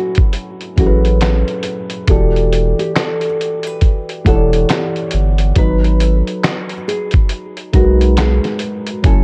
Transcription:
Already playing: F#3 C#4 E4 F#4 A4 B4 G#5
0.15 kick, closed hi-hat
0.33 closed hi-hat
0.61 closed hi-hat
0.76 A1 F#3 C#4 E4 F#4 G#4, kick, closed hi-hat
0.80 A4
0.86 B4
1.05 closed hi-hat
1.21 snare, clap, closed hi-hat
1.48 closed hi-hat
1.63 closed hi-hat
1.90 closed hi-hat
2.07 E1 E3 E4 F#4 G4 A4 D5, kick, closed hi-hat
2.36 closed hi-hat
2.53 closed hi-hat
2.79 G4, closed hi-hat
2.96 A4, snare, clap, closed hi-hat
3.21 closed hi-hat
3.41 closed hi-hat
3.63 B4, closed hi-hat
3.81 kick, closed hi-hat
4.09 closed hi-hat
4.25 E1 E3 E4 G4 A4 C#5 F#5, kick, closed hi-hat
4.35 D5
4.53 closed hi-hat
4.69 G4, snare, clap, closed hi-hat
4.96 closed hi-hat
5.11 G1, closed hi-hat
5.38 closed hi-hat
5.55 G#1 F#3 D#4 F#4 B4, kick, closed hi-hat
5.84 closed hi-hat
6.00 A4, closed hi-hat
6.27 closed hi-hat
6.44 snare, clap, closed hi-hat
6.69 closed hi-hat
6.88 G#4, closed hi-hat
7.11 kick, closed hi-hat
7.29 closed hi-hat
7.57 closed hi-hat
7.73 B1 G#3 D#4 F#4 A#4 B4, kick, closed hi-hat
8.01 closed hi-hat
8.17 G#4, snare, clap, closed hi-hat
8.44 snare, closed hi-hat
8.59 closed hi-hat
8.87 closed hi-hat
9.03 F#1 F#3 C#4 E4 A4 G#5, kick, closed hi-hat

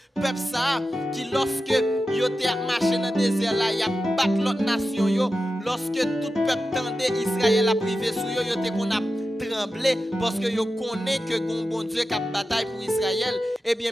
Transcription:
0.16 F#3 D4
0.55 E3 E4
0.93 D3 F#4
1.32 C#3 G4
1.70 C3 A4
2.07 D3 G4
2.44 E3 F#4
2.81 F#3 E4
3.15 G3 D4
3.51 E3 G4
3.86 F#3 F#4
4.04 E4
4.23 G3
4.41 D4
4.59 A3 C#4
4.97 G3
5.32 F#3
5.66 E3
6.02 D3 D4
6.35 B2 E4
6.54 C#3
6.72 D3 F#4
7.08 E3 G4
7.25 F#3
7.43 G3 A4
7.81 F#3 G4
8.00 E3
8.16 D3 F#4
8.39 E3
8.55 F#3 E4
8.73 G3
8.92 A3 C#4
9.72 E3
10.12 F#3
10.32 G3
10.53 A3
10.93 F#3
11.13 E3
12.10 D3 F#4
12.50 B2 G4
12.88 A4
13.26 B4

